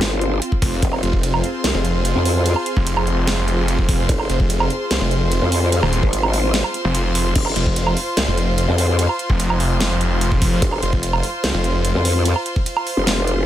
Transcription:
0.00 0.40 G1 loud
0.00 7.32 C4 medium
0.00 7.32 F4 medium
0.00 13.46 F4 medium
0.00 0.81 C5 medium
0.00 13.46 C5 medium
0.00 13.46 C6 medium
0.00 snare loud
0.00 closed hi-hat medium
0.21 closed hi-hat medium
0.42 closed hi-hat medium
0.52 kick medium
0.62 0.81 F1 loud
0.62 kick loud
0.62 open hi-hat medium
0.82 1.01 F1 loud
0.82 7.34 G#4 medium
0.82 kick loud
0.82 closed hi-hat medium
0.82 ride medium
0.93 low woodblock medium
1.03 1.42 F1 loud
1.03 closed hi-hat medium
1.13 kick medium
1.23 closed hi-hat medium
1.23 ride soft
1.34 low woodblock medium
1.44 closed hi-hat medium
1.64 1.73 C2 loud
1.64 snare loud
1.64 closed hi-hat medium
1.64 ride medium
1.74 2.14 F1 loud
1.85 closed hi-hat medium
2.05 closed hi-hat medium
2.05 ride soft
2.15 2.55 F2 loud
2.25 open hi-hat medium
2.46 closed hi-hat medium
2.46 ride medium
2.56 low woodblock medium
2.66 closed hi-hat medium
2.77 3.36 F1 loud
2.77 kick medium
2.87 closed hi-hat medium
2.87 ride medium
2.97 low woodblock medium
3.07 closed hi-hat medium
3.27 snare loud
3.27 closed hi-hat medium
3.27 ride medium
3.38 3.77 F1 loud
3.48 closed hi-hat soft
3.68 closed hi-hat medium
3.68 ride soft
3.79 3.97 F1 loud
3.79 kick medium
3.89 kick loud
3.89 open hi-hat medium
3.99 4.07 F1 loud
4.09 4.28 F1 loud
4.09 kick loud
4.09 closed hi-hat medium
4.09 ride medium
4.20 low woodblock medium
4.29 4.69 F1 loud
4.29 closed hi-hat medium
4.40 kick medium
4.50 closed hi-hat medium
4.50 ride soft
4.60 low woodblock medium
4.70 closed hi-hat medium
4.91 4.99 C2 loud
4.91 snare loud
4.91 closed hi-hat medium
4.91 ride medium
5.01 5.40 F1 loud
5.11 closed hi-hat medium
5.32 closed hi-hat medium
5.32 ride soft
5.42 5.81 F2 loud
5.52 open hi-hat loud
5.72 closed hi-hat medium
5.72 ride medium
5.83 6.01 D#1 loud
5.83 low woodblock medium
5.93 closed hi-hat medium
6.03 6.63 G#1 medium
6.03 kick medium
6.13 closed hi-hat medium
6.13 ride soft
6.23 low woodblock medium
6.33 open hi-hat medium
6.54 snare loud
6.54 closed hi-hat medium
6.54 ride medium
6.64 low woodblock medium
6.74 closed hi-hat medium
6.85 7.34 F1 loud
6.95 closed hi-hat medium
6.95 ride soft
7.15 open hi-hat loud
7.36 7.54 F1 loud
7.36 kick loud
7.36 closed hi-hat medium
7.36 crash loud
7.36 ride medium
7.46 low woodblock medium
7.56 7.95 F1 loud
7.56 closed hi-hat medium
7.66 kick medium
7.76 closed hi-hat medium
7.76 ride soft
7.87 low woodblock medium
7.97 open hi-hat medium
8.17 8.26 C2 loud
8.17 snare loud
8.17 closed hi-hat medium
8.17 ride medium
8.28 8.67 F1 loud
8.38 closed hi-hat medium
8.58 closed hi-hat medium
8.58 ride soft
8.68 9.08 F2 loud
8.78 open hi-hat loud
8.99 closed hi-hat medium
8.99 ride medium
9.09 low woodblock medium
9.19 closed hi-hat medium
9.30 9.89 F1 loud
9.30 kick medium
9.40 closed hi-hat medium
9.40 ride soft
9.50 low woodblock medium
9.60 open hi-hat medium
9.80 snare loud
9.80 closed hi-hat medium
9.80 ride medium
9.91 10.30 F1 loud
10.01 closed hi-hat medium
10.21 closed hi-hat medium
10.21 ride soft
10.32 10.50 F1 loud
10.32 kick medium
10.42 kick loud
10.42 open hi-hat medium
10.52 10.60 F1 medium
10.62 10.81 F1 loud
10.62 kick loud
10.62 closed hi-hat medium
10.62 ride medium
10.73 low woodblock medium
10.82 11.22 F1 loud
10.82 closed hi-hat medium
10.93 kick medium
11.03 closed hi-hat medium
11.03 ride soft
11.13 low woodblock medium
11.23 open hi-hat medium
11.44 11.52 C2 loud
11.44 snare loud
11.44 closed hi-hat medium
11.44 ride medium
11.54 11.93 F1 loud
11.64 closed hi-hat medium
11.85 closed hi-hat medium
11.85 ride soft
11.95 12.34 F2 loud
12.05 open hi-hat medium
12.25 closed hi-hat medium
12.25 ride medium
12.36 low woodblock medium
12.46 closed hi-hat medium
12.56 kick medium
12.66 closed hi-hat medium
12.66 ride soft
12.77 low woodblock medium
12.87 open hi-hat medium
12.97 13.46 F1 loud
13.07 snare loud
13.07 closed hi-hat medium
13.07 ride medium
13.27 closed hi-hat medium

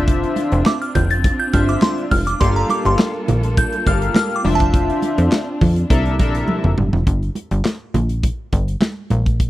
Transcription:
0.00 0.26 F1 loud
0.00 2.38 C4 medium
0.00 0.72 D4 medium
0.00 4.41 D4 medium
0.00 0.72 F4 medium
0.00 5.86 F4 medium
0.00 0.72 C5 medium
0.00 0.72 E5 medium
0.00 0.14 G6 loud
0.08 kick loud
0.08 closed hi-hat medium
0.23 closed hi-hat soft
0.36 closed hi-hat medium
0.36 muted conga soft
0.52 0.63 F1 loud
0.52 closed hi-hat medium
0.66 0.82 D6 loud
0.66 snare loud
0.66 clap medium
0.66 high conga medium
0.82 0.94 F6 medium
0.82 closed hi-hat soft
0.95 1.31 F1 loud
0.95 1.10 G6 loud
0.95 kick medium
0.95 closed hi-hat medium
0.95 muted conga soft
0.95 low conga medium
1.10 1.41 A6 medium
1.10 closed hi-hat medium
1.24 kick loud
1.24 closed hi-hat medium
1.24 muted conga medium
1.39 1.54 G6 loud
1.53 1.77 G1 medium
1.53 2.04 D4 medium
1.53 2.04 F4 medium
1.53 2.05 C5 medium
1.53 2.05 E5 medium
1.53 1.69 F6 medium
1.53 kick medium
1.53 closed hi-hat medium
1.53 muted conga medium
1.69 1.83 D6 medium
1.69 closed hi-hat medium
1.82 1.95 C6 medium
1.82 snare loud
1.82 clap medium
1.82 high conga medium
1.98 closed hi-hat soft
2.11 2.35 F1 medium
2.11 2.27 F6 medium
2.11 kick medium
2.11 open hi-hat medium
2.11 high conga medium
2.27 2.41 D6 medium
2.27 closed hi-hat soft
2.40 2.64 G1 loud
2.40 4.43 G3 medium
2.40 3.09 A#3 medium
2.40 4.43 A#3 medium
2.40 3.09 G4 medium
2.40 4.43 A4 medium
2.40 3.09 A4 medium
2.40 3.09 F5 medium
2.40 2.57 C6 medium
2.40 kick loud
2.40 closed hi-hat medium
2.56 2.70 A#5 medium
2.56 closed hi-hat soft
2.69 2.86 D6 medium
2.69 closed hi-hat medium
2.69 muted conga medium
2.85 2.96 G1 loud
2.85 2.99 C6 medium
2.85 closed hi-hat medium
2.99 snare loud
2.99 clap medium
2.99 high conga medium
3.28 3.64 A#1 medium
3.28 closed hi-hat medium
3.28 muted conga soft
3.28 low conga medium
3.43 closed hi-hat medium
3.57 3.85 G6 loud
3.57 kick loud
3.57 closed hi-hat medium
3.57 muted conga medium
3.72 closed hi-hat soft
3.86 4.10 G1 medium
3.86 4.37 A#3 medium
3.86 4.37 G4 medium
3.86 4.38 A4 medium
3.86 4.38 F5 medium
3.86 4.15 F6 loud
3.86 kick loud
3.86 closed hi-hat medium
3.86 muted conga medium
4.02 closed hi-hat medium
4.15 4.36 F6 loud
4.15 snare loud
4.15 clap medium
4.15 high conga medium
4.31 closed hi-hat soft
4.36 4.44 D6 medium
4.44 4.92 F1 loud
4.44 5.89 C4 medium
4.44 5.38 D4 medium
4.44 7.04 D4 medium
4.44 5.38 F4 medium
4.44 5.38 C5 medium
4.44 5.38 E5 medium
4.44 open hi-hat medium
4.44 high conga medium
4.55 5.96 A5 medium
4.60 kick medium
4.60 closed hi-hat soft
4.74 kick loud
4.74 closed hi-hat medium
4.90 closed hi-hat soft
5.02 closed hi-hat medium
5.02 muted conga medium
5.18 5.29 F2 loud
5.18 closed hi-hat medium
5.32 snare loud
5.32 clap medium
5.32 high conga medium
5.61 5.85 F2 loud
5.61 kick medium
5.61 open hi-hat medium
5.61 muted conga soft
5.61 low conga medium
5.76 closed hi-hat medium
5.90 6.21 C2 loud
5.90 7.06 C3 medium
5.90 7.06 G3 medium
5.90 7.06 A#3 medium
5.90 7.06 C4 medium
5.90 6.14 D4 medium
5.90 7.06 E4 medium
5.90 6.14 A4 medium
5.90 6.14 A#4 medium
5.90 6.14 E5 loud
5.90 kick loud
5.90 closed hi-hat medium
5.90 muted conga medium
6.05 closed hi-hat soft
6.19 6.43 A#1 loud
6.19 6.70 D4 medium
6.19 6.70 A4 medium
6.19 6.70 A#4 medium
6.19 6.71 E5 loud
6.19 kick medium
6.19 closed hi-hat medium
6.19 muted conga medium
6.35 closed hi-hat medium
6.48 high tom medium
6.48 high conga medium
6.64 6.75 F1 medium
6.64 mid tom medium
6.77 6.90 G1 medium
6.77 mid tom loud
6.77 high conga medium
6.93 7.04 F1 medium
6.93 floor tom medium
7.07 7.30 G1 loud
7.07 kick loud
7.07 closed hi-hat medium
7.23 closed hi-hat soft
7.35 closed hi-hat medium
7.35 muted conga soft
7.51 7.62 G1 loud
7.51 closed hi-hat medium
7.65 snare loud
7.65 clap medium
7.65 high conga medium
7.94 8.30 A#1 medium
7.94 closed hi-hat medium
7.94 muted conga soft
7.94 low conga medium
8.09 closed hi-hat medium
8.23 kick loud
8.23 closed hi-hat medium
8.23 muted conga soft
8.53 8.76 G1 loud
8.53 kick medium
8.53 closed hi-hat medium
8.53 muted conga medium
8.68 closed hi-hat soft
8.80 snare loud
8.80 clap medium
8.80 high conga medium
9.10 9.49 A#1 loud
9.10 closed hi-hat medium
9.10 high conga medium
9.26 kick medium
9.26 closed hi-hat soft
9.40 kick loud
9.40 closed hi-hat medium

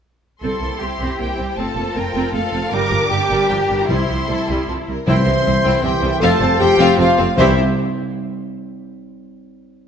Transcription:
0.42 0.51 C2 soft
0.42 0.61 C4 soft
0.42 1.55 E4 soft
0.42 1.54 G4 soft
0.42 0.79 A4 soft
0.42 2.69 C5 soft
0.42 1.16 C6 medium
0.61 0.69 C2 soft
0.61 0.70 A#3 soft
0.81 0.89 C2 soft
0.81 0.90 C4 soft
0.81 1.58 G4 soft
1.01 1.08 C2 soft
1.01 1.19 C4 soft
1.20 1.28 C2 soft
1.20 1.28 A#3 soft
1.20 1.48 G5 medium
1.38 1.46 C2 soft
1.38 1.46 C4 soft
1.49 1.58 G5 soft
1.57 1.65 F1 soft
1.57 1.76 C4 soft
1.57 2.70 F4 soft
1.57 1.95 A4 soft
1.57 2.73 A4 soft
1.57 1.96 A5 medium
1.77 1.84 F1 soft
1.77 1.85 A#3 soft
1.96 2.04 F1 soft
1.96 2.05 C4 soft
1.96 2.34 A#4 medium
1.96 2.35 G5 medium
2.14 2.22 F1 medium
2.14 2.33 C4 medium
2.34 2.41 F1 soft
2.34 2.42 A#3 soft
2.34 2.72 A4 medium
2.34 2.72 F5 medium
2.53 2.61 F1 soft
2.53 2.61 C4 medium
2.72 2.80 G1 medium
2.72 2.91 G3 medium
2.72 3.89 D4 medium
2.72 4.22 G4 medium
2.72 3.10 A#4 medium
2.72 3.87 A#4 medium
2.72 3.50 D6 medium
2.92 2.99 G1 medium
2.92 2.99 F3 medium
3.10 3.18 G1 soft
3.10 3.18 G3 soft
3.10 3.87 G4 medium
3.30 3.37 G1 medium
3.30 3.48 G3 medium
3.49 3.57 G1 medium
3.49 3.58 F3 soft
3.49 3.57 G5 medium
3.70 3.78 G1 soft
3.70 3.78 G3 soft
3.80 3.84 A#5 medium
3.88 3.97 C2 medium
3.88 4.44 C3 medium
3.88 4.08 G3 medium
3.88 4.88 E4 medium
3.88 4.86 E4 soft
3.88 4.25 C5 soft
3.88 4.66 C6 medium
4.08 4.17 C2 soft
4.08 4.16 F3 soft
4.28 4.37 C2 soft
4.28 4.36 G3 soft
4.28 4.47 A4 medium
4.48 4.57 C2 medium
4.48 4.66 G3 medium
4.48 4.68 G4 medium
4.68 4.77 C2 soft
4.68 4.76 F3 soft
4.68 4.76 A4 medium
4.88 4.96 C2 soft
4.88 4.96 G3 soft
4.88 5.07 A#4 soft
5.07 5.15 C2 medium
5.07 5.16 C2 medium
5.07 5.61 C3 medium
5.07 5.80 C3 soft
5.07 5.80 E3 medium
5.07 5.25 C4 medium
5.07 5.25 E4 medium
5.07 5.80 C5 medium
5.07 5.86 C5 medium
5.07 5.80 E5 medium
5.07 5.26 G5 medium
5.07 5.80 C6 medium
5.25 5.35 C2 medium
5.25 5.35 C2 soft
5.25 5.34 C4 medium
5.25 5.33 E5 soft
5.45 5.54 C2 soft
5.45 5.54 C2 medium
5.45 5.54 G3 soft
5.45 5.54 C4 soft
5.45 5.53 C5 soft
5.63 5.73 C2 medium
5.63 5.83 C4 medium
5.63 5.82 E4 medium
5.63 5.81 G5 medium
5.83 5.92 C2 medium
5.83 6.21 C3 medium
5.83 6.21 E3 medium
5.83 5.92 C4 medium
5.83 6.11 G4 medium
5.83 6.12 G4 medium
5.83 6.21 C5 medium
5.83 5.91 E5 medium
5.83 6.21 E5 medium
5.83 6.11 G5 medium
6.02 6.10 C2 medium
6.02 6.11 G3 medium
6.02 6.11 C4 medium
6.02 6.10 C5 medium
6.12 6.22 G4 medium
6.12 6.16 G5 medium
6.20 6.29 F1 medium
6.20 6.30 F2 medium
6.20 6.97 C3 medium
6.20 6.96 F3 medium
6.20 6.40 C4 medium
6.20 6.40 F4 medium
6.20 6.58 A4 loud
6.20 6.60 A4 loud
6.20 6.97 C5 medium
6.20 6.97 F5 medium
6.20 6.40 F5 medium
6.20 6.59 A5 medium
6.40 6.48 F1 medium
6.40 6.48 F2 medium
6.40 6.49 C4 medium
6.40 6.49 C5 medium
6.59 6.68 F1 medium
6.59 6.68 F2 medium
6.59 6.69 A3 medium
6.59 6.68 C4 medium
6.59 6.98 G4 loud
6.59 7.01 G4 loud
6.59 6.68 A4 medium
6.59 6.98 G5 loud
6.78 6.87 F1 loud
6.78 6.86 F2 loud
6.78 6.97 C4 loud
6.78 6.97 F4 loud
6.78 6.98 F5 loud
6.98 7.07 F1 medium
6.98 7.06 F2 medium
6.98 7.18 C3 medium
6.98 7.17 F3 medium
6.98 7.07 C4 medium
6.98 7.37 F4 medium
6.98 7.37 F4 loud
6.98 7.18 C5 medium
6.98 7.08 C5 medium
6.98 7.18 F5 medium
6.98 7.37 F5 medium
7.18 7.26 F1 medium
7.18 7.26 F2 medium
7.18 7.27 A3 medium
7.18 7.27 C4 medium
7.18 7.26 A4 medium
7.36 7.59 C2 loud
7.36 7.59 C2 medium
7.36 7.54 C3 medium
7.36 7.56 C3 loud
7.36 7.53 E3 medium
7.36 7.53 C4 loud
7.36 7.60 E4 medium
7.36 7.60 G4 medium
7.36 7.54 C5 medium
7.36 7.59 C5 medium
7.36 7.54 C5 loud
7.36 7.60 E5 medium

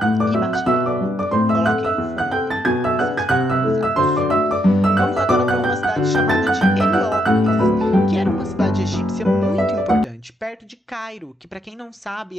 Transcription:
0.01 0.30 A2 medium
0.01 0.20 F#5 medium
0.01 0.21 F#6 medium
0.20 0.33 D5 medium
0.20 0.34 D6 medium
0.34 0.52 F#3 soft
0.34 0.53 C4 soft
0.34 0.53 E5 medium
0.34 0.54 E6 medium
0.53 0.67 F#5 medium
0.53 0.67 F#6 medium
0.66 0.95 B2 medium
0.66 0.86 E5 medium
0.66 0.87 E6 loud
0.86 1.18 D5 medium
0.86 1.17 D6 medium
1.01 1.19 G3 soft
1.01 1.20 B3 soft
1.01 1.19 D4 soft
1.19 1.32 D5 medium
1.19 1.33 D6 medium
1.31 1.61 A2 medium
1.31 1.52 C4 soft
1.31 1.51 C5 medium
1.31 1.52 C6 medium
1.49 1.64 E5 medium
1.49 1.65 E6 medium
1.66 1.84 C4 soft
1.66 1.85 A4 medium
1.66 1.85 F#5 medium
1.66 1.86 F#6 loud
1.84 2.17 E5 medium
1.84 2.18 E6 medium
1.98 2.27 E2 medium
2.18 2.32 F#5 medium
2.18 2.32 F#6 medium
2.32 2.50 C4 soft
2.32 2.50 A4 soft
2.32 2.51 G5 medium
2.32 2.52 G6 medium
2.50 2.64 A5 medium
2.50 2.65 A6 medium
2.65 2.94 B2 medium
2.65 2.85 G#5 medium
2.65 2.85 G#6 loud
2.84 2.97 E5 medium
2.84 2.98 E6 loud
2.99 3.17 B3 soft
2.99 3.17 D4 soft
2.99 3.18 G#4 medium
2.99 3.17 F#5 medium
2.99 3.18 F#6 medium
3.17 3.31 G#5 medium
3.17 3.31 G#6 medium
3.29 3.58 C3 medium
3.29 3.49 F#5 medium
3.29 3.50 F#6 loud
3.50 3.82 E5 medium
3.50 3.81 E6 medium
3.63 3.82 A3 medium
3.63 3.82 E4 soft
3.63 3.82 A4 soft
3.83 3.97 E5 medium
3.83 3.97 E6 loud
3.96 4.25 D3 medium
3.96 4.17 F#4 medium
3.96 4.16 C5 medium
3.96 4.16 C6 loud
4.17 4.30 D5 medium
4.17 4.30 D6 medium
4.30 4.49 A3 soft
4.30 4.49 D4 medium
4.30 4.49 F#4 medium
4.30 4.49 E5 medium
4.30 4.50 E6 loud
4.51 4.82 D5 medium
4.51 4.84 D6 loud
4.64 4.92 G2 loud
4.64 4.84 B3 medium
4.84 4.96 E5 medium
4.84 4.97 E6 loud
4.97 5.16 B3 medium
4.97 5.16 D4 medium
4.97 5.16 G4 medium
4.97 5.16 F#5 medium
4.97 5.16 F#6 loud
5.16 5.29 E5 medium
5.16 5.30 E6 loud
5.29 5.58 B2 medium
5.29 5.49 D5 medium
5.29 5.49 D6 loud
5.48 5.62 F#5 medium
5.48 5.62 F#6 loud
5.64 5.82 B3 soft
5.64 5.82 D4 soft
5.64 5.82 G4 medium
5.64 5.81 G5 medium
5.64 5.83 G6 loud
5.83 6.14 F#5 medium
5.83 6.16 F#6 medium
5.96 6.24 D3 medium
5.96 6.16 F#4 medium
6.15 6.28 G5 medium
6.15 6.28 G6 loud
6.29 6.48 C4 medium
6.29 6.48 E4 medium
6.29 6.48 A4 medium
6.29 6.48 A5 medium
6.29 6.49 A6 loud
6.47 6.61 F#5 medium
6.47 6.61 F#6 loud
6.61 6.90 G2 medium
6.61 6.81 B3 medium
6.61 6.80 G5 medium
6.61 6.81 G6 loud
6.80 6.93 E5 medium
6.80 6.94 E6 loud
6.93 7.12 B3 soft
6.93 7.12 D4 medium
6.93 7.12 G4 medium
6.93 7.12 F#5 medium
6.93 7.13 F#6 medium
7.12 7.26 E5 medium
7.12 7.26 E6 loud
7.25 7.55 A2 loud
7.25 7.44 A3 medium
7.25 7.46 C#4 medium
7.25 7.45 G4 soft
7.25 7.45 F#5 medium
7.25 7.46 F#6 loud
7.46 7.60 E5 medium
7.46 7.60 E6 medium
7.59 7.88 D2 medium
7.59 7.80 F#3 soft
7.59 7.78 C4 soft
7.59 7.78 D4 soft
7.59 7.79 F#4 soft
7.59 7.79 B4 medium
7.59 7.79 B5 medium
7.81 7.93 A4 medium
7.81 7.94 A5 medium
7.93 8.21 G2 medium
7.93 8.13 B3 medium
7.93 8.89 G4 medium
7.93 8.92 G5 medium
8.25 8.51 E1 medium
8.25 8.50 E2 medium
8.59 8.84 G1 medium
8.59 8.84 G2 medium
8.92 9.17 F#1 medium
8.92 9.18 F#2 medium
9.25 9.53 G2 medium
9.25 9.44 D4 medium
9.25 9.44 G4 medium
9.25 9.45 B4 medium
9.43 9.57 D5 medium
9.58 9.77 B3 soft
9.58 9.77 D4 soft
9.58 9.77 G4 soft
9.58 9.78 E5 medium
9.77 9.91 D5 medium
9.89 10.04 D2 medium
9.89 10.04 F#5 loud

